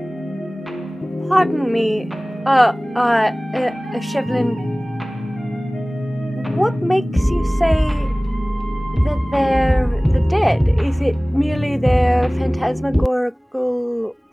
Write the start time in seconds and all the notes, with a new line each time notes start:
Already playing: D#3 G3 C4 D#4 F4 G4 C5 D#5
0.67 clap
1.01 D#3 D#4 F4 G4 C5
1.36 D#3 F3 G#3 A#3 C4 D#4 G4 G5
1.40 G#4 A#4
1.75 D5
2.11 D#5, clap
2.47 F5
2.83 G5
3.19 G5
3.56 clap
3.91 A#5
4.25 A#2 C3 F3 C4 D#4
4.29 D#4 G4
4.37 G#4
4.57 F#5
4.64 G5
5.01 clap
5.36 F5
5.72 D#5
6.43 A#2 F3 C4 D4 G#4, clap
6.52 D#4
7.14 F1 D#3 F3 C4 D#4 G4 G5 C6, kick, closed hi-hat
7.19 G#4 A#4
7.51 closed hi-hat
7.71 F1, kick
7.89 clap, closed hi-hat
8.24 C6, closed hi-hat
8.45 D#1
8.60 closed hi-hat
8.96 C2, kick, closed hi-hat
9.33 F3 C4 D#4 G4 G#4 C5, clap, closed hi-hat
9.53 G1
9.69 F1 G#5, kick, closed hi-hat
9.90 A#5
10.04 D#2 D#3 G3 C4 D#4 F4, kick, closed hi-hat
10.08 G4 C5
10.40 A#2, closed hi-hat
10.60 D#2, kick
10.78 clap, closed hi-hat
11.14 closed hi-hat
11.49 A#2, closed hi-hat
11.85 D#2, kick, closed hi-hat
12.22 D#3 D#4 F4 F#4 C5, clap, closed hi-hat
12.30 G4
12.59 closed hi-hat
12.93 F1 F3 G#3 A#3 C4 D#4 G4 G5, kick, closed hi-hat
12.97 G#4 A#4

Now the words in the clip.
Pardon me, uh, uh, uh, Shevlin. What makes you say that they're the dead? Is it merely their phantasmagorical